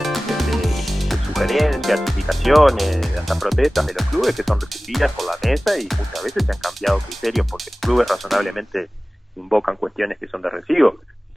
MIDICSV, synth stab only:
0, 0, Header, 1, 2, 480
1, 0, Start_track
1, 0, Tempo, 480000
1, 636, Time_signature, 4, 2, 24, 8
1, 10855, End_track
2, 0, Start_track
2, 0, Title_t, "Synth stab"
2, 0, Program_c, 0, 62
2, 46, Note_on_c, 0, 79, 98
2, 47, Note_on_c, 0, 50, 92
2, 47, Note_on_c, 0, 65, 80
2, 47, Note_on_c, 0, 72, 84
2, 47, Note_on_c, 0, 74, 80
2, 198, Note_off_c, 0, 50, 0
2, 198, Note_off_c, 0, 72, 0
2, 198, Note_off_c, 0, 79, 0
2, 199, Note_off_c, 0, 65, 0
2, 199, Note_off_c, 0, 74, 0
2, 286, Note_on_c, 0, 50, 84
2, 286, Note_on_c, 0, 74, 74
2, 286, Note_on_c, 0, 79, 92
2, 287, Note_on_c, 0, 65, 77
2, 287, Note_on_c, 0, 72, 73
2, 610, Note_off_c, 0, 50, 0
2, 610, Note_off_c, 0, 65, 0
2, 610, Note_off_c, 0, 72, 0
2, 610, Note_off_c, 0, 74, 0
2, 610, Note_off_c, 0, 79, 0
2, 637, Note_on_c, 0, 55, 84
2, 637, Note_on_c, 0, 79, 98
2, 638, Note_on_c, 0, 65, 78
2, 638, Note_on_c, 0, 69, 81
2, 638, Note_on_c, 0, 72, 81
2, 802, Note_off_c, 0, 55, 0
2, 802, Note_off_c, 0, 65, 0
2, 802, Note_off_c, 0, 69, 0
2, 802, Note_off_c, 0, 72, 0
2, 802, Note_off_c, 0, 79, 0
2, 1358, Note_on_c, 0, 55, 99
2, 1358, Note_on_c, 0, 65, 88
2, 1358, Note_on_c, 0, 69, 84
2, 1358, Note_on_c, 0, 72, 83
2, 1358, Note_on_c, 0, 79, 108
2, 1564, Note_off_c, 0, 55, 0
2, 1564, Note_off_c, 0, 65, 0
2, 1564, Note_off_c, 0, 69, 0
2, 1564, Note_off_c, 0, 72, 0
2, 1564, Note_off_c, 0, 79, 0
2, 1596, Note_on_c, 0, 81, 100
2, 1597, Note_on_c, 0, 55, 94
2, 1597, Note_on_c, 0, 65, 87
2, 1597, Note_on_c, 0, 69, 79
2, 1597, Note_on_c, 0, 72, 87
2, 1762, Note_off_c, 0, 55, 0
2, 1762, Note_off_c, 0, 65, 0
2, 1762, Note_off_c, 0, 69, 0
2, 1762, Note_off_c, 0, 72, 0
2, 1762, Note_off_c, 0, 81, 0
2, 1837, Note_on_c, 0, 55, 98
2, 1837, Note_on_c, 0, 65, 88
2, 1837, Note_on_c, 0, 69, 87
2, 1837, Note_on_c, 0, 72, 88
2, 1837, Note_on_c, 0, 77, 107
2, 2092, Note_off_c, 0, 55, 0
2, 2092, Note_off_c, 0, 65, 0
2, 2092, Note_off_c, 0, 69, 0
2, 2092, Note_off_c, 0, 72, 0
2, 2092, Note_off_c, 0, 77, 0
2, 2447, Note_on_c, 0, 52, 92
2, 2447, Note_on_c, 0, 64, 75
2, 2447, Note_on_c, 0, 71, 77
2, 2447, Note_on_c, 0, 74, 80
2, 2447, Note_on_c, 0, 79, 101
2, 2540, Note_off_c, 0, 52, 0
2, 2540, Note_off_c, 0, 64, 0
2, 2540, Note_off_c, 0, 71, 0
2, 2540, Note_off_c, 0, 74, 0
2, 2540, Note_off_c, 0, 79, 0
2, 10855, End_track
0, 0, End_of_file